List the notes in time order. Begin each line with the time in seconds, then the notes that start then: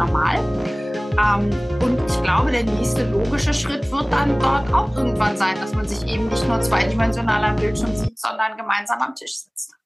Already playing: A#1 C#3 G#3 C5
0.07 C#4 F4 G#4 C5, kick, open hi-hat
0.25 A#1, open hi-hat
0.36 C#4 F4 G#4 D#5, open hi-hat
0.54 A#1, open hi-hat
0.65 snare, open hi-hat
0.83 open hi-hat
0.94 G#4, snare, open hi-hat
1.12 G#4, kick, open hi-hat
1.23 A#1, open hi-hat
1.41 snare, open hi-hat
1.51 F4, kick, snare, open hi-hat
1.69 C#2 F4, open hi-hat
1.80 A#1 F4, snare, open hi-hat
1.98 C#4 D#4 F4 G#4 C5, kick, open hi-hat
2.09 C#4 F4 G#4 C5, kick, open hi-hat
2.27 D#2, open hi-hat
2.38 A#1 C#4 F4 G#4 C5, kick, open hi-hat
2.56 open hi-hat
2.67 C#4 F4 G#4 D#5, open hi-hat
2.85 A#1, open hi-hat
2.96 snare, open hi-hat
3.14 G#1, open hi-hat
3.25 open hi-hat
3.43 A#1, kick, open hi-hat
3.54 open hi-hat
3.72 snare, open hi-hat
3.82 kick, open hi-hat
4.00 A#1, snare, open hi-hat
4.11 A#4, snare, open hi-hat
4.29 C#4 F4 G#4 A#4 C5, open hi-hat
4.40 C#4 F4 G#4 A#4 C5, snare, open hi-hat
4.58 open hi-hat
4.69 C#4 F4 G#4 C5, kick, open hi-hat
4.87 A#1, open hi-hat
4.98 C#4 F4 G#4 D#5
5.15 A#1, open hi-hat
5.26 snare, open hi-hat
5.44 open hi-hat
5.55 G#4, snare, open hi-hat
5.73 G#4, kick, open hi-hat
5.84 A#1, open hi-hat, swell
6.02 snare
6.13 A#4, kick, snare, open hi-hat
6.31 A#1 C#4 F4 G#4 A#4 C5, open hi-hat
6.42 A#1, snare, open hi-hat
6.60 A#4, open hi-hat
6.71 C#4 F4 G#4 A#4 C5, open hi-hat
6.89 open hi-hat
7.00 A#1 A#3 C#4 F4 G#4 C5, kick, open hi-hat
7.18 open hi-hat
7.29 C#4 F4 G#4 D#5, open hi-hat
7.47 A#1, open hi-hat
7.58 snare, open hi-hat
7.75 G#1, open hi-hat
7.86 open hi-hat
8.04 A#1, kick, open hi-hat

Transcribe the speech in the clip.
normal. Ähm, und ich glaube, der nächste logische Schritt wird dann dort auch irgendwann sein, dass man sich eben nicht nur zweidimensional am Bildschirm sieht, sondern gemeinsam am Tisch sitzt.